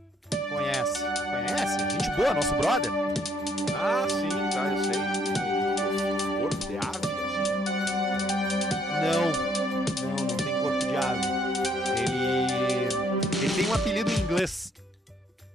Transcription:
0.32 string section G3 D4 D5, supersaw synth D5, kick, closed hi-hat
0.74 closed hi-hat
0.95 supersaw synth F#5, closed hi-hat
1.16 closed hi-hat
1.48 closed hi-hat
1.58 supersaw synth G5, closed hi-hat
1.79 closed hi-hat
1.90 closed hi-hat
2.00 supersaw synth F#5, kick, closed hi-hat
2.42 supersaw synth D5, closed hi-hat
2.63 closed hi-hat
2.84 closed hi-hat
3.16 kick, closed hi-hat
3.26 closed hi-hat
3.47 closed hi-hat
3.58 closed hi-hat
3.67 string section G4, supersaw synth D5, kick, closed hi-hat
4.10 closed hi-hat
4.30 supersaw synth F#5, closed hi-hat
4.51 closed hi-hat
4.84 closed hi-hat
4.93 supersaw synth G5, closed hi-hat
5.14 closed hi-hat
5.26 closed hi-hat
5.35 supersaw synth F#5, kick, closed hi-hat
5.77 supersaw synth D5, closed hi-hat
5.98 closed hi-hat
6.19 closed hi-hat
6.51 kick, closed hi-hat
6.61 closed hi-hat
6.82 kick, closed hi-hat
6.93 closed hi-hat
7.03 string section C4 D5, supersaw synth D5, kick, closed hi-hat
7.45 closed hi-hat
7.66 supersaw synth F#5, closed hi-hat
7.87 closed hi-hat
8.19 closed hi-hat
8.29 supersaw synth G5, closed hi-hat
8.50 closed hi-hat
8.61 closed hi-hat
8.71 supersaw synth F#5, kick, closed hi-hat
9.13 supersaw synth D5, closed hi-hat
9.34 closed hi-hat
9.55 closed hi-hat
9.87 kick, closed hi-hat
9.97 closed hi-hat
10.18 closed hi-hat
10.29 closed hi-hat
10.39 string section G4, supersaw synth D5, kick, closed hi-hat
10.81 closed hi-hat
11.02 supersaw synth F#5, closed hi-hat
11.23 closed hi-hat
11.55 closed hi-hat
11.65 supersaw synth G5, closed hi-hat
11.86 closed hi-hat
11.97 closed hi-hat
12.07 supersaw synth F#5, kick, closed hi-hat
12.49 supersaw synth D5, closed hi-hat
12.70 closed hi-hat
12.90 closed hi-hat, swell
13.23 kick, closed hi-hat
13.33 snare, closed hi-hat
13.47 snare
13.54 closed hi-hat
13.61 snare
13.65 closed hi-hat
13.74 string section G3 D4 D5, supersaw synth D5, kick, snare, closed hi-hat, riser
14.07 snare
14.16 kick, closed hi-hat

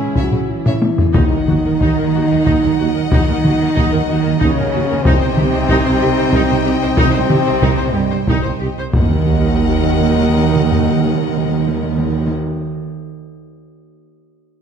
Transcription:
Already playing: trombone section E3 C#4, french horn section G#3, viola section E4, flute section G#4, violin section G#4
0.15 double bass section C#2, tuba C#2, cello section C#3 F#3, french horn section F#4, violin section C#5 E5, taiko
0.32 cello section C#3, violin section E4 G#4, taiko low-mid
0.49 cello section E3, french horn section E4
0.66 cello section C#3, violin section C#5 E5, taiko low-mid
0.82 taiko high
0.98 cello section C#3, violin section G#4 C#5, taiko low
1.14 double bass section D#2, tuba D#2, timpani D#3, cello section D#3, trombone section F#3 D#4, viola section D#4, french horn section D#4, violin section D#5 F#5, taiko, impact
1.30 double bass section D#2, viola section A#4
1.48 double bass section D#2, tuba D#2, viola section F#4, taiko mid
1.64 double bass section D#2, viola section A#4
1.80 double bass section D#2, tuba D#2, viola section D#4, taiko
1.98 double bass section D#2, viola section A#4
2.14 double bass section D#2, tuba D#2, viola section F#4
2.31 double bass section D#2, viola section A#4
2.45 double bass section D#2, tuba D#2, viola section D#4, taiko
2.62 double bass section D#2, viola section A#4
2.78 double bass section D#2, tuba D#2, viola section F#4
2.94 double bass section D#2, viola section A#4
3.11 double bass section D#2, tuba D#2, cello section D#3, french horn section D#4, viola section D#4, taiko
3.28 double bass section D#2, viola section A#4
3.43 double bass section D#2, tuba D#2, viola section F#4, taiko mid
3.60 double bass section D#2, viola section A#4
3.75 double bass section D#2, tuba D#2, viola section D#4, taiko
3.91 double bass section D#2, viola section A#4
4.09 double bass section D#2, tuba D#2, cello section D#3, french horn section D#4, viola section F#4
4.23 double bass section D#2, viola section A#4
4.39 double bass section D#2, tuba D#2, cello section C#3, french horn section C#4, viola section D#4, taiko
4.58 double bass section D#2, viola section A#4
4.73 tuba D#2, double bass section D#2, viola section F#4
4.89 double bass section D#2, viola section A#4
5.02 french horn section C4, trombone section D#4, viola section D#4, violin section D#5 G5, taiko
5.06 tuba C2, double bass section C2, cello section C3, trombone section G3
5.21 double bass section C2, viola section C5
5.37 tuba C2, double bass section C2, viola section G4, taiko mid
5.53 double bass section C2, viola section C5
5.69 tuba C2, double bass section C2, viola section D#4, taiko
5.85 double bass section C2, viola section C5
6.01 tuba C2, double bass section C2, viola section G4
6.18 double bass section C2, viola section C5
6.33 tuba C2, double bass section C2, viola section D#4, taiko
6.48 double bass section C2, viola section C5
6.66 tuba C2, double bass section C2, viola section G4
6.82 double bass section C2, viola section C5
6.97 tuba C2, double bass section C2, cello section C3, french horn section C4, viola section D#4, taiko
7.12 viola section C5
7.17 double bass section C2
7.29 tuba C2, viola section G4, taiko mid
7.33 double bass section C2
7.46 double bass section C2, viola section C5
7.61 tuba C2, double bass section C2, viola section D#4, taiko
7.78 double bass section C2, viola section C5
7.93 tuba C2, cello section G2, french horn section G3, viola section G4
7.98 double bass section C2
8.11 double bass section C2, viola section C5
8.27 tuba C2, double bass section C2, viola section D#4, taiko
8.43 double bass section C2, viola section C5
8.60 tuba C2, double bass section C2, viola section G4
8.78 double bass section C2, viola section C5
8.91 double bass section D#2, tuba D#2, french horn section D#3, timpani D#3, cello section D#3, trombone section D#4, viola section A#4, violin section D#5 F#5, taiko, sub drop
8.95 trombone section F#3
9.02 timpani D#3
9.10 timpani D#3
9.18 timpani D#3
9.25 timpani D#3
9.33 timpani D#3
9.40 timpani D#3
9.47 timpani D#3
9.54 timpani D#3
9.62 timpani D#3
9.70 timpani D#3
9.77 timpani D#3
9.85 timpani D#3
9.92 timpani D#3
10.00 timpani D#3
10.07 timpani D#3
10.14 timpani D#3
10.21 timpani D#3
10.29 timpani D#3
10.37 timpani D#3
10.44 timpani D#3
10.52 timpani D#3, taiko mid
10.60 timpani D#3
10.67 timpani D#3
10.72 timpani D#3, taiko low
10.82 timpani D#3
10.90 timpani D#3
10.98 timpani D#3
11.06 timpani D#3
11.13 timpani D#3
11.21 timpani D#3
11.29 timpani D#3
11.37 timpani D#3
11.45 timpani D#3
11.51 timpani D#3
11.59 timpani D#3
11.67 timpani D#3
11.76 timpani D#3
11.83 timpani D#3
11.90 timpani D#3
11.98 timpani D#3
12.05 timpani D#3
12.12 timpani D#3
12.19 timpani D#3
12.26 timpani D#3

